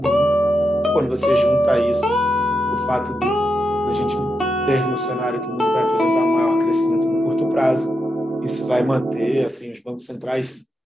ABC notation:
X:1
M:12/8
L:1/8
Q:3/8=51
K:Edor
V:1 name="Clean electric guitar"
d2 ^d =d2 B3 ^G3 F- | F2 A E8- E |]
V:2 name="Tonewheel organ"
[E,,D,^G,B,F]12 | [D,A,=CEF]12 |]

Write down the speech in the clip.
mundo, quando você junta isso, o fato do, da gente ter no cenário que o mundo vai apresentar um maior crescimento no curto prazo, isso vai manter assim os bancos centrais,